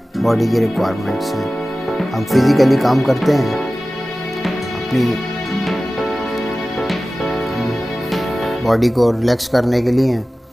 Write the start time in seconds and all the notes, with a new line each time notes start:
0.16 E3 A3 F#4
0.77 C#4 E4 F#4 A4, snare
1.08 C#4 E4 F#4 A4
1.88 C#4 E4 F#4 A4
2.00 snare
2.30 C#4 E4 F#4 A4
3.22 C#4 E4 F#4 A4, snare
3.53 C#4 E4 F#4 A4
4.45 snare
5.67 C#4 E4 F#4 A4, snare
5.98 C#4 E4 F#4 A4
6.77 C#4 E4 F#4 A4
6.90 snare
7.20 C#4 E4 F#4 A4
8.12 C#4 E4 F#4 A4, snare
8.42 C#4 E4 F#4 A4